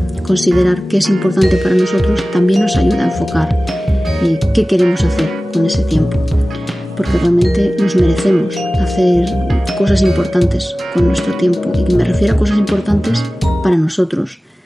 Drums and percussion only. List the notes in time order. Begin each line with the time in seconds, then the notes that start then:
0.27 closed hi-hat
1.41 kick, closed hi-hat, crash
1.79 closed hi-hat
1.98 kick, closed hi-hat
2.18 snare, closed hi-hat
2.54 closed hi-hat
2.75 kick, closed hi-hat
2.91 closed hi-hat
3.28 closed hi-hat
3.51 kick
3.67 snare, closed hi-hat
3.88 kick
4.05 open hi-hat
4.25 closed hi-hat
4.41 kick, closed hi-hat
4.79 closed hi-hat
4.98 kick, closed hi-hat
5.19 snare, closed hi-hat
5.54 closed hi-hat
5.74 kick, closed hi-hat
5.91 closed hi-hat
6.14 kick
6.28 kick, closed hi-hat
6.67 snare, closed hi-hat
7.05 open hi-hat
7.25 closed hi-hat
7.41 kick, closed hi-hat
7.78 closed hi-hat
7.98 kick, closed hi-hat
8.18 snare, closed hi-hat
8.53 closed hi-hat
8.74 kick, closed hi-hat
8.90 closed hi-hat
9.27 closed hi-hat
9.50 kick
9.67 snare, closed hi-hat
9.88 kick
10.05 open hi-hat
10.25 closed hi-hat
10.41 kick, closed hi-hat
10.79 closed hi-hat
10.98 kick, closed hi-hat
11.18 snare, closed hi-hat
11.53 closed hi-hat
11.74 kick, closed hi-hat
11.90 closed hi-hat
12.14 kick
12.27 closed hi-hat
12.31 kick
12.67 snare, closed hi-hat
13.05 closed hi-hat
13.25 closed hi-hat
13.41 kick, closed hi-hat